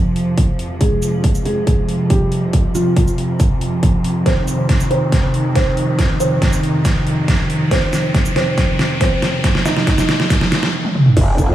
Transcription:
0.00 10.69 F2 medium
0.00 10.70 C3 medium
0.00 4.24 F3 medium
0.00 0.72 C4 medium
0.00 0.72 C5 medium
0.00 riser medium
0.16 closed hi-hat medium
0.38 kick loud
0.38 closed hi-hat medium
0.59 closed hi-hat medium
0.81 1.37 G#3 medium
0.81 1.37 G#4 medium
0.81 kick medium
0.81 closed hi-hat medium
1.02 closed hi-hat soft
1.02 shaker medium
1.24 kick medium
1.24 closed hi-hat medium
1.35 shaker medium
1.45 2.02 G#3 medium
1.45 2.02 G#4 medium
1.45 closed hi-hat medium
1.67 kick medium
1.67 closed hi-hat medium
1.89 closed hi-hat soft
2.10 2.66 G3 medium
2.10 2.66 G4 medium
2.10 kick medium
2.10 closed hi-hat medium
2.32 closed hi-hat medium
2.53 kick medium
2.53 closed hi-hat medium
2.75 4.18 F3 medium
2.75 4.18 F4 medium
2.75 closed hi-hat soft
2.75 shaker medium
2.96 kick loud
2.96 closed hi-hat medium
3.08 shaker medium
3.18 closed hi-hat soft
3.40 kick medium
3.40 closed hi-hat medium
3.40 shaker soft
3.61 closed hi-hat soft
3.83 kick medium
3.83 closed hi-hat medium
4.04 closed hi-hat medium
4.26 10.72 D#3 medium
4.26 4.82 C4 medium
4.26 4.82 C5 medium
4.26 kick medium
4.26 snare soft
4.26 closed hi-hat medium
4.48 closed hi-hat soft
4.48 shaker medium
4.69 kick loud
4.69 snare medium
4.69 closed hi-hat medium
4.80 shaker medium
4.91 5.47 C4 medium
4.91 5.47 C5 medium
4.91 closed hi-hat soft
5.12 kick loud
5.12 snare medium
5.12 closed hi-hat medium
5.34 closed hi-hat soft
5.55 6.12 C4 medium
5.55 6.12 C5 medium
5.55 kick loud
5.55 snare medium
5.55 closed hi-hat medium
5.77 closed hi-hat medium
5.99 kick medium
5.99 snare medium
5.99 closed hi-hat medium
6.20 7.63 C4 medium
6.20 7.63 C5 medium
6.20 closed hi-hat soft
6.20 shaker medium
6.42 kick loud
6.42 snare medium
6.42 closed hi-hat medium
6.53 shaker medium
6.63 closed hi-hat medium
6.85 kick loud
6.85 snare medium
6.85 closed hi-hat medium
6.85 shaker medium
7.07 closed hi-hat medium
7.28 kick medium
7.28 snare medium
7.28 closed hi-hat medium
7.50 closed hi-hat medium
7.71 8.28 C4 medium
7.71 8.28 C5 loud
7.71 kick medium
7.71 snare medium
7.71 closed hi-hat medium
7.93 snare medium
7.93 closed hi-hat medium
7.93 shaker medium
8.15 kick loud
8.15 snare medium
8.15 closed hi-hat medium
8.25 shaker medium
8.36 8.92 C4 medium
8.36 8.92 C5 medium
8.36 snare medium
8.36 closed hi-hat medium
8.58 kick loud
8.58 snare medium
8.58 closed hi-hat medium
8.79 snare medium
8.79 closed hi-hat medium
9.01 9.57 C4 medium
9.01 9.57 C5 medium
9.01 kick loud
9.01 snare medium
9.01 closed hi-hat medium
9.22 snare medium
9.22 closed hi-hat medium
9.44 kick medium
9.44 snare loud
9.44 closed hi-hat medium
9.55 snare medium
9.65 10.73 D#4 medium
9.65 10.74 D#5 medium
9.65 snare medium
9.65 closed hi-hat medium
9.65 shaker medium
9.77 snare medium
9.87 kick loud
9.87 snare loud
9.87 closed hi-hat medium
9.98 snare medium
9.98 shaker medium
10.09 snare loud
10.09 closed hi-hat medium
10.20 snare medium
10.30 kick loud
10.30 snare loud
10.30 closed hi-hat medium
10.30 shaker medium
10.41 snare medium
10.52 snare loud
10.52 closed hi-hat medium
10.63 snare medium
10.85 high tom medium
10.95 mid tom medium
11.06 mid tom medium
11.17 11.48 F1 loud
11.17 11.54 F3 medium
11.17 11.54 C4 medium
11.17 11.54 G#4 medium
11.17 kick loud
11.17 closed hi-hat medium
11.17 crash loud
11.38 kick loud
11.38 closed hi-hat medium
11.38 shaker medium
11.49 11.54 F2 medium

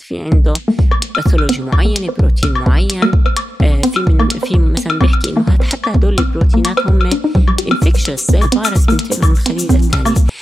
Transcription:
0.32 0.38 C4 medium
0.32 kick loud
0.55 closed hi-hat medium
0.68 0.71 A#3 loud
0.79 kick loud
0.91 0.93 C5 medium
0.91 high woodblock medium
1.02 closed hi-hat medium
1.15 low woodblock medium
1.26 1.31 C4 medium
1.26 kick loud
1.38 low woodblock medium
1.49 1.55 C4 loud
1.49 closed hi-hat medium
1.72 kick loud
1.72 high woodblock medium
1.85 1.88 A#3 loud
1.96 closed hi-hat medium
2.09 2.11 C5 medium
2.19 kick loud
2.43 2.49 C4 medium
2.43 kick medium
2.43 closed hi-hat medium
2.43 low woodblock medium
2.55 high woodblock medium
2.66 2.72 C4 loud
2.66 kick loud
2.90 closed hi-hat medium
3.02 3.06 A#3 medium
3.02 low woodblock medium
3.13 kick loud
3.26 3.28 C5 medium
3.26 low woodblock medium
3.37 closed hi-hat medium
3.37 high woodblock medium
3.60 3.66 C4 medium
3.60 kick loud
3.83 3.89 C4 loud
3.83 closed hi-hat medium
3.96 low woodblock medium
4.07 kick loud
4.19 4.23 A#3 loud
4.19 high woodblock medium
4.30 closed hi-hat medium
4.43 4.45 C5 medium
4.54 kick loud
4.77 4.83 C4 medium
4.77 closed hi-hat medium
4.90 low woodblock medium
5.01 5.06 C4 loud
5.01 kick loud
5.01 high woodblock medium
5.13 low woodblock medium
5.24 closed hi-hat medium
5.37 5.40 A#3 loud
5.47 kick loud
5.60 5.62 C5 medium
5.71 closed hi-hat medium
5.84 high woodblock medium
5.94 6.00 C4 medium
5.94 kick loud
6.18 6.23 C4 medium
6.18 kick medium
6.18 closed hi-hat medium
6.18 low woodblock medium
6.41 kick loud
6.54 6.57 A#3 medium
6.65 closed hi-hat medium
6.65 high woodblock medium
6.77 6.79 C5 medium
6.77 low woodblock medium
6.88 kick loud
7.01 low woodblock medium
7.12 7.14 D4 medium
7.12 closed hi-hat medium
7.24 7.27 D#4 medium
7.35 7.39 G3 loud
7.35 kick loud
7.48 7.50 G3 medium
7.48 high woodblock medium
7.58 7.61 G4 medium
7.58 closed hi-hat medium
7.71 7.76 C4 medium
7.71 low woodblock medium
7.82 kick loud
7.82 shaker medium
7.94 7.96 C5 medium
7.94 shaker soft
8.05 closed hi-hat medium
8.18 shaker medium
8.29 8.34 C4 medium
8.29 kick loud
8.29 shaker medium
8.41 high woodblock medium
8.41 shaker soft
8.52 8.58 C4 medium
8.52 closed hi-hat medium
8.64 low woodblock medium
8.64 shaker medium
8.75 kick loud
8.75 shaker medium
8.88 8.92 A#3 loud
8.88 low woodblock medium
8.88 shaker soft
8.99 closed hi-hat medium
9.12 9.14 C5 medium
9.12 shaker medium
9.22 kick loud
9.22 high woodblock medium
9.22 shaker medium
9.35 shaker soft
9.46 9.52 C4 medium
9.46 closed hi-hat medium
9.59 shaker medium
9.69 9.75 C4 loud
9.69 kick loud
9.69 shaker medium
9.82 shaker soft
9.93 kick medium
9.93 closed hi-hat medium
9.93 low woodblock medium
10.05 10.09 A#3 loud
10.05 high woodblock medium
10.05 shaker medium
10.16 kick loud
10.16 shaker medium

